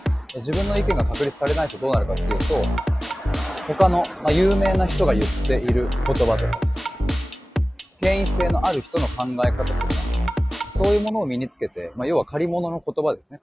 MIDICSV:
0, 0, Header, 1, 3, 480
1, 0, Start_track
1, 0, Key_signature, -2, "minor"
1, 0, Tempo, 468750
1, 61, Time_signature, 4, 2, 24, 8
1, 11360, End_track
2, 0, Start_track
2, 0, Title_t, "Detuned saw bass"
2, 0, Program_c, 0, 39
2, 541, Note_on_c, 0, 31, 96
2, 903, Note_off_c, 0, 31, 0
2, 926, Note_on_c, 0, 29, 97
2, 1143, Note_off_c, 0, 29, 0
2, 1980, Note_on_c, 0, 31, 96
2, 2102, Note_off_c, 0, 31, 0
2, 2125, Note_on_c, 0, 29, 96
2, 2582, Note_off_c, 0, 29, 0
2, 2605, Note_on_c, 0, 34, 100
2, 2823, Note_off_c, 0, 34, 0
2, 3326, Note_on_c, 0, 31, 98
2, 3406, Note_off_c, 0, 31, 0
2, 4380, Note_on_c, 0, 31, 94
2, 4742, Note_off_c, 0, 31, 0
2, 4764, Note_on_c, 0, 31, 97
2, 4845, Note_off_c, 0, 31, 0
2, 4860, Note_on_c, 0, 31, 94
2, 5085, Note_off_c, 0, 31, 0
2, 5101, Note_on_c, 0, 31, 98
2, 5463, Note_off_c, 0, 31, 0
2, 5486, Note_on_c, 0, 31, 96
2, 5703, Note_off_c, 0, 31, 0
2, 5820, Note_on_c, 0, 31, 96
2, 5942, Note_off_c, 0, 31, 0
2, 5965, Note_on_c, 0, 29, 95
2, 6422, Note_off_c, 0, 29, 0
2, 6445, Note_on_c, 0, 34, 98
2, 6662, Note_off_c, 0, 34, 0
2, 7165, Note_on_c, 0, 31, 94
2, 7245, Note_off_c, 0, 31, 0
2, 8220, Note_on_c, 0, 31, 98
2, 8583, Note_off_c, 0, 31, 0
2, 8605, Note_on_c, 0, 29, 95
2, 8822, Note_off_c, 0, 29, 0
2, 9660, Note_on_c, 0, 31, 97
2, 9782, Note_off_c, 0, 31, 0
2, 9803, Note_on_c, 0, 29, 97
2, 10262, Note_off_c, 0, 29, 0
2, 10284, Note_on_c, 0, 34, 102
2, 10502, Note_off_c, 0, 34, 0
2, 11005, Note_on_c, 0, 31, 95
2, 11085, Note_off_c, 0, 31, 0
2, 11360, End_track
3, 0, Start_track
3, 0, Title_t, "Drums"
3, 61, Note_on_c, 9, 36, 120
3, 163, Note_off_c, 9, 36, 0
3, 301, Note_on_c, 9, 46, 107
3, 403, Note_off_c, 9, 46, 0
3, 540, Note_on_c, 9, 38, 121
3, 541, Note_on_c, 9, 36, 122
3, 643, Note_off_c, 9, 36, 0
3, 643, Note_off_c, 9, 38, 0
3, 781, Note_on_c, 9, 46, 94
3, 883, Note_off_c, 9, 46, 0
3, 926, Note_on_c, 9, 76, 80
3, 1021, Note_on_c, 9, 36, 119
3, 1028, Note_off_c, 9, 76, 0
3, 1123, Note_off_c, 9, 36, 0
3, 1166, Note_on_c, 9, 38, 37
3, 1260, Note_on_c, 9, 46, 105
3, 1268, Note_off_c, 9, 38, 0
3, 1363, Note_off_c, 9, 46, 0
3, 1500, Note_on_c, 9, 38, 121
3, 1501, Note_on_c, 9, 36, 119
3, 1603, Note_off_c, 9, 36, 0
3, 1603, Note_off_c, 9, 38, 0
3, 1740, Note_on_c, 9, 46, 97
3, 1843, Note_off_c, 9, 46, 0
3, 1981, Note_on_c, 9, 36, 118
3, 2083, Note_off_c, 9, 36, 0
3, 2221, Note_on_c, 9, 46, 107
3, 2323, Note_off_c, 9, 46, 0
3, 2365, Note_on_c, 9, 76, 80
3, 2460, Note_on_c, 9, 36, 122
3, 2460, Note_on_c, 9, 38, 118
3, 2468, Note_off_c, 9, 76, 0
3, 2562, Note_off_c, 9, 38, 0
3, 2563, Note_off_c, 9, 36, 0
3, 2700, Note_on_c, 9, 46, 96
3, 2802, Note_off_c, 9, 46, 0
3, 2845, Note_on_c, 9, 76, 79
3, 2940, Note_on_c, 9, 36, 123
3, 2948, Note_off_c, 9, 76, 0
3, 3043, Note_off_c, 9, 36, 0
3, 3085, Note_on_c, 9, 38, 37
3, 3181, Note_on_c, 9, 46, 107
3, 3181, Note_on_c, 9, 76, 61
3, 3188, Note_off_c, 9, 38, 0
3, 3283, Note_off_c, 9, 46, 0
3, 3283, Note_off_c, 9, 76, 0
3, 3420, Note_on_c, 9, 36, 127
3, 3420, Note_on_c, 9, 38, 121
3, 3522, Note_off_c, 9, 38, 0
3, 3523, Note_off_c, 9, 36, 0
3, 3661, Note_on_c, 9, 46, 97
3, 3763, Note_off_c, 9, 46, 0
3, 3900, Note_on_c, 9, 36, 121
3, 4003, Note_off_c, 9, 36, 0
3, 4142, Note_on_c, 9, 46, 107
3, 4244, Note_off_c, 9, 46, 0
3, 4380, Note_on_c, 9, 36, 120
3, 4380, Note_on_c, 9, 38, 113
3, 4482, Note_off_c, 9, 38, 0
3, 4483, Note_off_c, 9, 36, 0
3, 4620, Note_on_c, 9, 46, 94
3, 4723, Note_off_c, 9, 46, 0
3, 4766, Note_on_c, 9, 76, 84
3, 4860, Note_on_c, 9, 36, 120
3, 4868, Note_off_c, 9, 76, 0
3, 4963, Note_off_c, 9, 36, 0
3, 5006, Note_on_c, 9, 38, 36
3, 5101, Note_on_c, 9, 46, 102
3, 5108, Note_off_c, 9, 38, 0
3, 5203, Note_off_c, 9, 46, 0
3, 5340, Note_on_c, 9, 36, 123
3, 5340, Note_on_c, 9, 38, 113
3, 5442, Note_off_c, 9, 38, 0
3, 5443, Note_off_c, 9, 36, 0
3, 5580, Note_on_c, 9, 46, 98
3, 5682, Note_off_c, 9, 46, 0
3, 5820, Note_on_c, 9, 36, 120
3, 5923, Note_off_c, 9, 36, 0
3, 6060, Note_on_c, 9, 46, 100
3, 6163, Note_off_c, 9, 46, 0
3, 6205, Note_on_c, 9, 76, 88
3, 6300, Note_on_c, 9, 36, 117
3, 6300, Note_on_c, 9, 38, 113
3, 6307, Note_off_c, 9, 76, 0
3, 6402, Note_off_c, 9, 38, 0
3, 6403, Note_off_c, 9, 36, 0
3, 6540, Note_on_c, 9, 46, 91
3, 6643, Note_off_c, 9, 46, 0
3, 6685, Note_on_c, 9, 76, 88
3, 6781, Note_on_c, 9, 36, 115
3, 6787, Note_off_c, 9, 76, 0
3, 6883, Note_off_c, 9, 36, 0
3, 6925, Note_on_c, 9, 38, 34
3, 7020, Note_on_c, 9, 46, 104
3, 7020, Note_on_c, 9, 76, 66
3, 7027, Note_off_c, 9, 38, 0
3, 7122, Note_off_c, 9, 46, 0
3, 7122, Note_off_c, 9, 76, 0
3, 7260, Note_on_c, 9, 38, 107
3, 7261, Note_on_c, 9, 36, 119
3, 7362, Note_off_c, 9, 38, 0
3, 7363, Note_off_c, 9, 36, 0
3, 7500, Note_on_c, 9, 46, 91
3, 7603, Note_off_c, 9, 46, 0
3, 7741, Note_on_c, 9, 36, 114
3, 7843, Note_off_c, 9, 36, 0
3, 7980, Note_on_c, 9, 46, 98
3, 8083, Note_off_c, 9, 46, 0
3, 8221, Note_on_c, 9, 36, 117
3, 8221, Note_on_c, 9, 38, 113
3, 8323, Note_off_c, 9, 36, 0
3, 8323, Note_off_c, 9, 38, 0
3, 8460, Note_on_c, 9, 46, 90
3, 8563, Note_off_c, 9, 46, 0
3, 8606, Note_on_c, 9, 76, 87
3, 8701, Note_on_c, 9, 36, 112
3, 8708, Note_off_c, 9, 76, 0
3, 8803, Note_off_c, 9, 36, 0
3, 8846, Note_on_c, 9, 38, 33
3, 8941, Note_on_c, 9, 46, 97
3, 8948, Note_off_c, 9, 38, 0
3, 9044, Note_off_c, 9, 46, 0
3, 9180, Note_on_c, 9, 38, 110
3, 9181, Note_on_c, 9, 36, 115
3, 9283, Note_off_c, 9, 36, 0
3, 9283, Note_off_c, 9, 38, 0
3, 9422, Note_on_c, 9, 46, 90
3, 9524, Note_off_c, 9, 46, 0
3, 9661, Note_on_c, 9, 36, 109
3, 9763, Note_off_c, 9, 36, 0
3, 9900, Note_on_c, 9, 46, 99
3, 10003, Note_off_c, 9, 46, 0
3, 10045, Note_on_c, 9, 76, 89
3, 10140, Note_on_c, 9, 38, 114
3, 10141, Note_on_c, 9, 36, 113
3, 10147, Note_off_c, 9, 76, 0
3, 10242, Note_off_c, 9, 38, 0
3, 10243, Note_off_c, 9, 36, 0
3, 10380, Note_on_c, 9, 46, 87
3, 10483, Note_off_c, 9, 46, 0
3, 10525, Note_on_c, 9, 76, 87
3, 10620, Note_on_c, 9, 36, 115
3, 10627, Note_off_c, 9, 76, 0
3, 10723, Note_off_c, 9, 36, 0
3, 10765, Note_on_c, 9, 38, 36
3, 10860, Note_on_c, 9, 46, 99
3, 10860, Note_on_c, 9, 76, 65
3, 10867, Note_off_c, 9, 38, 0
3, 10962, Note_off_c, 9, 46, 0
3, 10962, Note_off_c, 9, 76, 0
3, 11100, Note_on_c, 9, 36, 116
3, 11100, Note_on_c, 9, 38, 110
3, 11203, Note_off_c, 9, 36, 0
3, 11203, Note_off_c, 9, 38, 0
3, 11360, End_track
0, 0, End_of_file